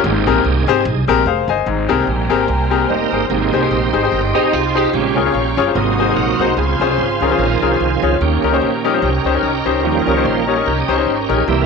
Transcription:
Already playing: D#4 G#4
0.04 G#1 G#2 A#3 C4 G4
0.27 A#1 C4 G4 G#4 A#4
0.45 C2
0.67 G#1 C4 G4 G#4 C5
0.85 C2
1.08 A#1 G3 A#3 C4 G4 G#4 A#4
1.26 F1 G#4 C5 F5
1.48 G1 C5 D#5 G#5
1.66 G#1 G#2 C5 G5 G#5 A#5
1.89 C2 G3 A#3 C4 G4 G#4 A#4
2.07 A#1
2.30 G#1 C4 G4 G#4 A#4
2.48 C2
2.70 C4 G4 G#4 A#4
2.89 F1 D#4 A#4 C5 D#5
3.12 G1 G#4 C5
3.30 G#1 G#2 C3 A#3 C4 D#4 G4 G#4 D#5 G5 C6
3.52 C2 D#4 G4 G#4 C5
3.61 D#4 G4 G#4 C5
3.70 A#1 D#4 G4 C5
3.93 G#1 D#4 G4 G#4 C5
4.03 D#4 G4 G#4 C5
4.12 G1 D#4 G4 A#4
4.34 C4 D#4 G4 G#4 C5
4.43 D#4 G4 G#4 C5
4.53 C2 F4
4.75 D#4 F4 G4 G#4 C5
4.93 A#1 A#2 C#3 G#3 C4 C#4 G4 F5 A#5 C#6
5.16 C#2 C#4 F4 G#4 A#4
5.25 C#4 F4 G#4 C#5
5.34 A#1
5.57 G1 C#4 F4 G#4 C#5
5.67 C#4 F4 G#4 C5
5.75 G#1 G#2 C3 F#3 A#3 C4 D#4 G#4 F#5 C6 D#6
5.99 D#4 F#4 G#4 C5
6.08 D#4 F#4 G#4 C5
6.16 A#1 D#4 F#4 A#4
6.39 C2 D#4 F#4 G#4 C5
6.57 C#2 C#3 C4 F4 G#4 F5 G#5
6.80 C2 C#4 F4 G#4 C5
6.89 C#4 F4 G#4 C5
6.97 G#1 F4 G#4 C5
7.20 C#2 D#3 F3 C4 C#4 F4 G#4 A#4
7.30 C#4 F4 G#4 C5
7.39 A#1 F4 A#4
7.62 C2 C4 C#4 F4 G#4 A#4
7.71 C#4 F4 G#4 C5
7.80 C2
8.02 C#2 C#4 F4 G#4 C#5
8.21 D#2 D#3 A#3 C#4 G4 D#5 G5 A#5
8.43 C#2 C#4 D#4 G4 A#4
8.53 C#4 D#4 G4 C5
8.62 A#1
8.85 F3 G3 C#4 D#4 G4 A#4
8.93 C#4 D#4 G4 C5
9.02 C2 C#4 G4 A#4
9.24 C#2 C#4 D#4 G4 C5
9.34 C#4 D#4 G4 A#4 C5
9.43 C2 C#4 G4 A#4
9.65 C#2 C#4 D#4 G4 C5
9.84 D#2 D#3 F3 G3 A#3 C#4 G4
9.99 A#4
10.07 C#2 C#4 D#4 G4 A#4
10.13 C#4 C#5
10.17 D#4 G4 C5
10.25 A#1 C5
10.40 A#4
10.47 C#4 D#4 G4 C#5
10.53 C#4 D#4 G4 C#5
10.57 A#4
10.66 C2 C#4 G4 A#4
10.78 D#5 F5
10.88 C#2 C#4 D#4 G4 C5
10.93 C#4 C#5
10.98 D#4 G4 C5
11.07 G#1 C5
11.21 A#4
11.29 A#1 C#4 D#4 G4 A#4
11.34 G#4
11.47 C2 C3 E3 G3 A#3 E4 G4 E5 G5 C6
11.61 A#4

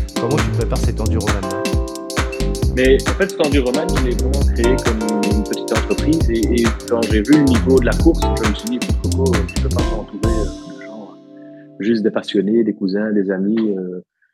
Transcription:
Already playing: D4 G4 C5 E5
0.09 closed hi-hat, tambourine
0.16 E4 G4 C5, snare, closed hi-hat
0.31 A2, closed hi-hat, tambourine
0.39 kick, clap, closed hi-hat, tambourine
0.53 tambourine
0.61 A1, closed hi-hat
0.76 snare, closed hi-hat, tambourine
0.83 kick, tambourine
0.98 tambourine
1.06 E2, closed hi-hat
1.21 closed hi-hat, tambourine
1.28 kick, clap, tambourine
1.43 E4 G4 C5, closed hi-hat, tambourine
1.51 closed hi-hat
1.65 snare, closed hi-hat, tambourine, claves
1.73 kick, tambourine
1.88 closed hi-hat, tambourine
1.95 closed hi-hat
2.10 closed hi-hat, tambourine
2.18 kick, clap, closed hi-hat
2.32 tambourine, claves
2.40 G1, snare, closed hi-hat
2.55 closed hi-hat, tambourine
2.62 C2 D4, kick, tambourine
2.77 tambourine
2.85 G1, closed hi-hat
2.99 closed hi-hat, tambourine
3.07 kick, clap, tambourine
3.22 closed hi-hat, tambourine
3.29 closed hi-hat
3.39 F5
3.44 snare, closed hi-hat, tambourine, claves
3.52 kick, tambourine
3.66 closed hi-hat, tambourine
3.74 D4 F4 A#4, snare, closed hi-hat
3.89 G1, closed hi-hat, tambourine
3.97 kick, clap, closed hi-hat, tambourine
4.11 tambourine
4.19 C2, closed hi-hat
4.34 snare, closed hi-hat, tambourine
4.41 kick, tambourine
4.56 tambourine
4.64 G1 D4 F4 A#4, closed hi-hat
4.78 closed hi-hat, tambourine
4.86 kick, clap, tambourine
5.01 D4 F4 A#4, closed hi-hat, tambourine
5.09 closed hi-hat
5.23 snare, closed hi-hat, tambourine, claves
5.31 kick, tambourine
5.46 closed hi-hat, tambourine
5.53 closed hi-hat
5.68 closed hi-hat, tambourine
5.76 kick, clap, closed hi-hat, tambourine
5.91 tambourine, claves
5.98 A#1, snare, closed hi-hat
6.13 closed hi-hat, tambourine
6.21 F1, kick, tambourine
6.35 tambourine
6.43 C2, closed hi-hat
6.58 closed hi-hat, tambourine
6.65 E5, kick, clap
6.80 closed hi-hat, tambourine
6.88 closed hi-hat
7.03 snare, closed hi-hat, tambourine, claves
7.10 kick, tambourine
7.25 closed hi-hat, tambourine
7.33 E4 G4 A4, snare, closed hi-hat
7.47 F2, closed hi-hat, tambourine
7.55 kick, clap, closed hi-hat, tambourine
7.70 tambourine
7.77 F1, closed hi-hat
7.92 snare, closed hi-hat, tambourine
8.00 kick, tambourine
8.14 tambourine
8.22 C2 E4 G4 A4, closed hi-hat
8.37 closed hi-hat, tambourine
8.44 kick, clap, tambourine
8.59 closed hi-hat, tambourine
8.67 closed hi-hat
8.82 snare, closed hi-hat, tambourine, claves
8.89 kick, tambourine
9.04 F2, closed hi-hat, tambourine
9.12 closed hi-hat
9.26 closed hi-hat, tambourine
9.34 kick, clap, closed hi-hat, tambourine
9.49 tambourine, claves
9.56 C2, snare, closed hi-hat
9.71 F2, closed hi-hat, tambourine
9.79 D1 D4 E4 F4 C5, kick, snare
9.87 G4
9.95 C5
10.00 E5
10.23 D1 E4 F4 C5, kick, crash

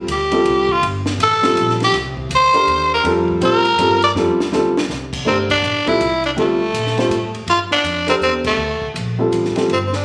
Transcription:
0.07 D2, hi-hat pedal, ride
0.12 G4
0.31 G3 C4 F4 A4, ride
0.44 C2, ride
0.69 F4, kick
0.81 G1, ride
1.06 snare
1.18 A1, hi-hat pedal, ride
1.23 A4
1.42 G3 C4 F4 A4, snare, ride
1.55 A#1, hi-hat pedal, ride
1.70 snare
1.80 G4, snare, ride
1.92 C2, snare, ride
2.17 kick
2.29 D2, hi-hat pedal, ride
2.35 C5
2.53 D4 G4 A4 A#4, ride
2.67 D#2, ride
2.94 A#4
3.03 F2 G3 C4 F4 A4, ride
3.28 kick
3.41 A2 G3 C4 F4 C5, hi-hat pedal, ride
3.45 A#4
3.65 ride
3.78 G2 G3 C4 F4 A4, hi-hat pedal, ride
4.02 D5, ride
4.14 F2 G3 C4 F4 A4, snare
4.38 muted upright bass stroke, snare
4.51 D2 G3 C4 F4 A4, snare, hi-hat pedal
4.77 snare
4.88 C2, snare
5.13 kick, crash
5.25 G1 A3 C4 D4 G4 A#4
5.50 D4, kick, crash
5.62 A1, hi-hat pedal
5.86 G3 C4 E4 F4 A4, kick, ride
5.99 C2, hi-hat pedal, ride
6.24 D4, ride
6.36 D2 G3 A3 C4 F4 A4, ride
6.73 A#2, hi-hat pedal, ride
6.87 snare
6.97 G3 C4 F4 C5, snare, ride
7.10 A2, hi-hat pedal, ride
7.35 ride
7.47 G2 F4, ride
7.70 D4, muted upright bass stroke, snare
7.83 F2, hi-hat pedal, ride
8.07 C4 D4 G4 A4 A#4, snare, ride
8.20 E2 C4, hi-hat pedal
8.44 A3, kick, crash
8.57 D2
8.82 kick
8.94 A#1, hi-hat pedal, ride
9.19 G3 C4 F4 A4
9.31 A1, hi-hat pedal, ride
9.45 snare
9.55 G3 C4 F4 A4, muted upright bass stroke, snare, ride
9.68 G1, ride
9.73 C4
9.87 C4
9.93 D4, snare

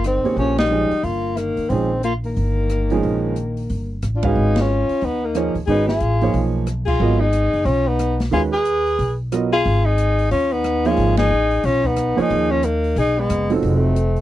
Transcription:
Already playing: G1
0.04 D#3 C4, cross-stick, closed hi-hat
0.24 A#3 C#4 G4 G#4 C#5, muted upright bass stroke, open hi-hat
0.37 A#1 F3 C#4, open hi-hat
0.58 G3 D#4, snare, ride
0.71 F3 G#3 C#4 D#4 G#4
0.91 muted upright bass stroke, open hi-hat
1.03 G1 A#3 F4, open hi-hat
1.37 D#3 A#3, cross-stick, closed hi-hat
1.57 muted upright bass stroke, open hi-hat
1.70 A#1 D#3 F3 G#3 C4 C#4 D#4 G#4, open hi-hat
2.03 A#3 F4, closed hi-hat
2.24 D#3 A#3, open hi-hat
2.36 G1, open hi-hat
2.69 cross-stick, closed hi-hat
2.90 F3 G#3 C#4 D#4 G#4, open hi-hat
3.03 A#1, open hi-hat
3.36 closed hi-hat
3.57 open hi-hat
3.69 G1, open hi-hat
4.02 A1, cross-stick, closed hi-hat
4.15 D4 F4
4.23 G#3 C#4 F#4 G#4 B4 F5, kick, ride
4.27 D#4
4.35 G#1
4.56 F4, snare, ride
4.61 C#4
4.89 muted upright bass stroke, open hi-hat
5.01 D#2 B3 D#4, open hi-hat
5.22 A#3 D#4
5.35 F3 A#3 D#4 G#4 C#5, cross-stick, closed hi-hat
5.54 D#2, open hi-hat
5.67 G#1 D#3 G#3 C#4 D#4 F#4 G#4, open hi-hat
5.71 B4
5.87 F4 G#4, snare
6.00 A1, closed hi-hat
6.21 F3 A#3 D#4 G#4 C#5, open hi-hat
6.34 B1, open hi-hat
6.67 cross-stick, closed hi-hat
6.86 F4 G#4, kick, crash
7.00 G#1 F#3 B3 F4 A#4 D#5
7.20 D#4 G#4
7.33 closed hi-hat
7.53 F#1, open hi-hat
7.65 B1 C#4 F4, open hi-hat
7.88 B3 D#4
7.99 cross-stick, closed hi-hat
8.20 snare, open hi-hat
8.31 D#2 D#3 G#3 C#4 F4 F#4 G#4 B4, open hi-hat
8.53 G#4 B4
8.65 closed hi-hat
8.86 open hi-hat
8.99 B1, open hi-hat
9.32 F#3 B3 F4 A#4 D#5, cross-stick, closed hi-hat
9.52 F4 G#4
9.65 G#1, open hi-hat
9.86 D#4 G#4
9.98 closed hi-hat
10.19 open hi-hat
10.31 D#2 C#4 F4, open hi-hat
10.53 B3 D#4
10.64 cross-stick, closed hi-hat
10.85 F3 A#3 D#4 F4 G#4 C#5, open hi-hat
10.97 G#1, open hi-hat
11.17 D#4 G#4, snare, ride
11.31 A1
11.51 open hi-hat
11.63 B1 C#4 F4, open hi-hat
11.84 B3 D#4, kick
11.96 cross-stick, closed hi-hat
12.16 F3 A#3 D#4 G#4 C#5, muted upright bass stroke, open hi-hat
12.21 D#4
12.30 D#2, open hi-hat
12.51 C#4 F4
12.63 A#3 D#4, closed hi-hat
12.84 open hi-hat
12.96 B1 D#4 G#4, open hi-hat
13.18 G#3 B3
13.30 F#1, cross-stick, closed hi-hat
13.50 F#3 C4 D#4 F4 A4, open hi-hat
13.62 F1 A3 C4, open hi-hat
13.96 closed hi-hat
14.16 open hi-hat

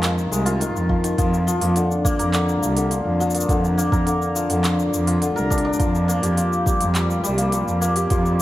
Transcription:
Already playing: F2 F4
0.03 D#3, clap, open hi-hat, cabasa
0.18 cabasa
0.31 C2 G#3, cabasa
0.46 F4, open hi-hat, cabasa
0.60 D#3, open hi-hat, cabasa
0.75 F2, cabasa
0.89 F3, kick
1.04 D#3, open hi-hat, cabasa
1.18 F2 F3, kick, open hi-hat, cabasa
1.34 cabasa
1.47 F3, cabasa
1.61 F2 A#3, open hi-hat, cabasa
1.76 D3, open hi-hat, cabasa
1.91 cabasa
2.05 A#3, kick, cabasa
2.19 F2 A#4, open hi-hat, cabasa
2.33 D3, clap, open hi-hat, cabasa
2.49 cabasa
2.62 C2 F3, cabasa
2.77 D3, open hi-hat, cabasa
2.91 F3, open hi-hat, cabasa
3.06 F2
3.20 F3, cabasa
3.30 cabasa
3.35 A#3, open hi-hat, cabasa
3.40 cabasa
3.49 F2 D3, kick, open hi-hat, cabasa
3.65 cabasa
3.78 A#3, cabasa
3.92 F2 A#4, kick, cabasa
4.06 D3, open hi-hat, cabasa
4.22 cabasa
4.35 F3, cabasa
4.50 F2 D3, open hi-hat, cabasa
4.64 F3, clap, open hi-hat, cabasa
4.79 cabasa
4.93 F2 D5, cabasa
5.07 F4, open hi-hat, cabasa
5.22 D3, open hi-hat, cabasa
5.36 C2 A#4, cabasa
5.50 D4, kick, cabasa
5.58 open hi-hat
5.65 D4
5.73 cabasa
5.79 F2 F3, kick, open hi-hat, cabasa
5.95 cabasa
6.08 A#3, cabasa
6.23 F2 G4, open hi-hat, cabasa
6.37 F3, open hi-hat, cabasa
6.53 cabasa
6.66 G3, kick, cabasa
6.80 F2 F3, open hi-hat, cabasa
6.95 G3, clap, open hi-hat, cabasa
7.10 cabasa
7.24 C2 G3, cabasa
7.38 A#3, open hi-hat, cabasa
7.52 F3, open hi-hat, cabasa
7.67 F2, cabasa
7.81 A#3, cabasa
7.96 G4, open hi-hat, cabasa
8.10 F2 F3, kick, open hi-hat, cabasa
8.26 cabasa

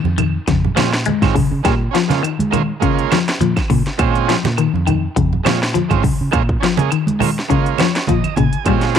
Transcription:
0.04 F2, high conga
0.18 D#3, closed hi-hat, high conga, low conga, claves
0.48 F2 C#3, kick, snare, closed hi-hat
0.65 low conga
0.75 A#2 F3 G#3 C4 C#4 F4, snare, closed hi-hat, high conga, claves
0.93 snare
1.06 G#3, closed hi-hat, high conga
1.22 G#2 G#3 C4 C#4 F4, kick, snare, closed hi-hat, high conga, claves
1.35 C#3, kick, open hi-hat, low conga
1.51 C#3
1.63 A#2 G3 G#3 A#3 C#4 F4, kick, snare, closed hi-hat, claves
1.91 F3 C#4 F4, closed hi-hat
1.96 snare
2.08 C#3 G#3 A#3 C#4 F4, closed hi-hat, high conga
2.12 snare
2.23 D#3, closed hi-hat, high conga, claves
2.39 G#3, closed hi-hat, high conga
2.50 D#3 G#3 A#3 C#4 F4, closed hi-hat, high conga, low conga, claves
2.80 C#3 G#3 A#3 C#4 F4, kick, closed hi-hat
2.99 closed hi-hat
3.11 F3, snare, closed hi-hat, high conga, claves
3.28 snare, closed hi-hat
3.40 A#2 F3, closed hi-hat, high conga
3.56 kick, snare, closed hi-hat, claves
3.70 A#2 C#3, kick, open hi-hat, low conga
3.86 muted fingered electric bass stroke, snare, closed hi-hat
3.98 A#2 G#3 C4 C#4 F4, muted clean electric guitar stroke, kick, closed hi-hat, high conga, claves
4.15 closed hi-hat
4.29 F3, snare, closed hi-hat
4.44 A#2, snare, closed hi-hat, high conga
4.57 D#3, closed hi-hat, high conga, claves
4.74 F2, high conga
4.86 D#3, closed hi-hat, high conga, low conga, claves
5.16 F2 C#3, kick, closed hi-hat
5.33 low conga
5.43 A#2 F3 G#3 C4 C#4 F4, snare, closed hi-hat, high conga, claves
5.63 snare
5.74 F3, closed hi-hat, high conga
5.89 G#2 G#3 C4 C#4 F4, kick, closed hi-hat, high conga, claves
6.03 C#3, kick, open hi-hat, low conga
6.21 C#3
6.31 A#2 G#3 A#3 C#4 F4, muted clean electric guitar stroke, kick, closed hi-hat, high conga, claves
6.49 kick
6.60 F3 C#4 F4, closed hi-hat
6.64 snare
6.76 C#3 G#3 A#3 C#4 G#4, closed hi-hat, high conga
6.91 D#3, closed hi-hat, claves
7.07 G#3, closed hi-hat, high conga
7.19 D#3 G#3 A#3 C#4 F4, open hi-hat, high conga, low conga, claves
7.39 snare
7.48 C#3 G#3 A#3 C#4 F4, kick, closed hi-hat, high conga
7.66 closed hi-hat
7.78 F3 C#5, snare, closed hi-hat, high conga, claves
7.95 snare, closed hi-hat
8.07 A#2 F3 D#5, kick, closed hi-hat, high conga
8.24 closed hi-hat, high conga, claves
8.36 A#2 C#3 G#5, kick, closed hi-hat, low conga
8.53 muted fingered electric bass stroke, closed hi-hat
8.64 A#2 G3 G#3 C4 C#4 F4, kick, closed hi-hat, claves
8.81 snare, closed hi-hat
8.95 closed hi-hat

